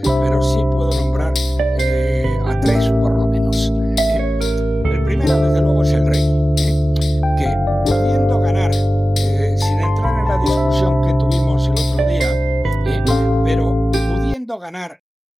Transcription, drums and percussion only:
0.04 tambourine soft
0.91 tambourine soft
1.36 tambourine loud
1.79 tambourine medium
2.66 tambourine medium
3.53 tambourine soft
3.97 tambourine medium
4.41 tambourine medium
5.27 tambourine medium
6.14 tambourine soft
6.57 tambourine medium
7.01 tambourine medium
7.86 tambourine medium
8.72 tambourine soft
9.16 tambourine medium
9.60 tambourine medium
10.46 tambourine soft
11.31 tambourine soft
11.76 tambourine medium
12.21 tambourine medium
13.07 tambourine medium
13.93 tambourine soft

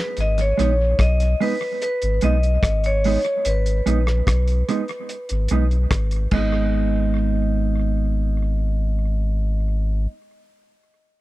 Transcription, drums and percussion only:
0.17 closed hi-hat medium
0.38 closed hi-hat medium
0.59 closed hi-hat medium
0.99 kick loud
0.99 cross-stick loud
0.99 closed hi-hat medium
1.20 closed hi-hat medium
1.41 open hi-hat medium
1.82 closed hi-hat medium
2.02 closed hi-hat medium
2.21 closed hi-hat medium
2.43 closed hi-hat soft
2.63 kick loud
2.63 cross-stick loud
2.63 closed hi-hat medium
2.84 closed hi-hat medium
3.04 open hi-hat medium
3.24 closed hi-hat soft
3.45 closed hi-hat medium
3.66 closed hi-hat medium
3.87 closed hi-hat medium
4.07 cross-stick medium
4.27 kick loud
4.27 cross-stick loud
4.27 closed hi-hat medium
4.48 closed hi-hat medium
4.69 closed hi-hat medium
4.88 closed hi-hat soft
5.09 closed hi-hat medium
5.29 closed hi-hat medium
5.48 closed hi-hat medium
5.71 closed hi-hat soft
5.91 kick loud
5.91 cross-stick loud
5.91 closed hi-hat medium
6.11 closed hi-hat medium
6.31 kick loud
6.31 crash medium

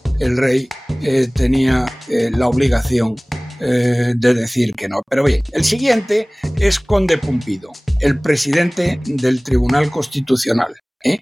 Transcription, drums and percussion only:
0.05 kick loud
0.05 closed hi-hat medium
0.05 low conga medium
0.05 shaker medium
0.24 cajon bass medium
0.24 cajon slap soft
0.24 closed hi-hat soft
0.24 shaker soft
0.57 shaker medium
0.71 finger snap medium
0.71 closed hi-hat medium
0.71 shaker medium
0.89 closed hi-hat soft
0.89 low conga medium
0.89 shaker soft
1.03 cajon slap soft
1.23 shaker medium
1.36 kick loud
1.36 closed hi-hat medium
1.36 shaker soft
1.55 cajon slap medium
1.55 closed hi-hat soft
1.55 shaker soft
1.68 kick medium
1.68 low conga medium
1.87 finger snap medium
1.87 shaker medium
2.01 closed hi-hat medium
2.01 shaker soft
2.20 closed hi-hat soft
2.20 shaker soft
2.34 cajon bass medium
2.52 low conga medium
2.52 shaker medium
2.66 kick loud
2.66 closed hi-hat medium
2.66 shaker medium
2.85 cajon bass medium
2.85 cajon slap soft
2.85 closed hi-hat soft
2.85 shaker soft
3.17 closed hi-hat soft
3.17 shaker medium
3.32 finger snap medium
3.32 closed hi-hat medium
3.32 low conga medium
3.32 shaker soft
3.50 closed hi-hat soft
3.50 shaker soft
3.63 cajon slap soft
3.83 shaker medium
5.27 kick loud
5.27 closed hi-hat medium
5.27 shaker medium
5.45 closed hi-hat soft
5.45 shaker soft
5.60 low conga medium
5.79 shaker medium
5.92 finger snap medium
5.92 closed hi-hat medium
5.92 shaker medium
6.11 closed hi-hat soft
6.11 shaker soft
6.44 low conga medium
6.44 shaker medium
6.57 kick loud
6.57 closed hi-hat medium
6.57 shaker medium
6.76 closed hi-hat soft
6.76 shaker soft
6.90 kick medium
7.09 finger snap medium
7.09 shaker medium
7.23 closed hi-hat medium
7.23 low conga medium
7.23 shaker medium
7.41 closed hi-hat soft
7.41 shaker soft
7.74 shaker medium
7.88 kick loud
7.88 closed hi-hat medium
7.88 shaker medium
8.07 closed hi-hat soft
8.07 low conga medium
8.07 shaker soft
8.40 shaker medium
8.53 finger snap medium
8.53 closed hi-hat medium
8.53 shaker medium
8.72 closed hi-hat soft
8.72 shaker soft
8.86 low conga medium
9.05 shaker medium
9.18 closed hi-hat medium
9.18 shaker medium
9.37 closed hi-hat soft
9.37 shaker soft
9.51 kick loud
9.69 finger snap medium
9.69 low conga medium
9.69 shaker medium
9.83 closed hi-hat medium
9.83 shaker medium
10.03 closed hi-hat soft
10.03 shaker soft

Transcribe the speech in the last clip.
el rey eh, tenía eh, la obligación eh, de decir que no. Pero bien, el siguiente es Conde Pumpido, el presidente del Tribunal Constitucional,